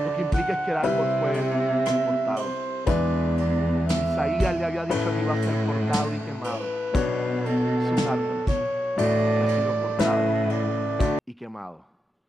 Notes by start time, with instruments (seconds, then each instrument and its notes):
Already playing: upright piano D2 D3 A3 D4 F#4 D5, cello D3, flugelhorn D5
0.32 flugelhorn F#5, kick, ride
0.83 upright piano C2 C3 G3 C4 E4 B4, cello C3, flugelhorn E5, ride
1.34 flugelhorn E5, ride
1.85 cross-stick, ride
2.36 flugelhorn C5, ride
2.86 upright piano E2 E3 G#3 D4 E4 B4, cello E2, flugelhorn D5, kick, ride
3.38 flugelhorn D5, ride
3.87 flugelhorn E5, snare, ride
4.40 kick, ride
4.90 upright piano A1 A2 A3 C#4 E4 B4, cello A2, ride
5.42 ride
5.93 snare, ride
6.44 flugelhorn B4, ride
6.51 flugelhorn C#5
6.59 flugelhorn B4
6.94 upright piano B1 B2 B3 D4 F#4 C#5, cello B2, kick, ride
7.46 flugelhorn A4, ride
7.96 snare, ride
8.47 flugelhorn C#5, kick, ride
8.97 upright piano A1 A2 A3 D4 F#4 D5, cello A2, flugelhorn D5, ride
9.48 ride
9.99 upright piano A1 A2 C#3 A3 E4 B4, cello A2, flugelhorn E5, snare, ride
10.50 flugelhorn D5, ride
10.99 upright piano D2 D3 A3 D4 F#4 D5, cello D3, kick, ride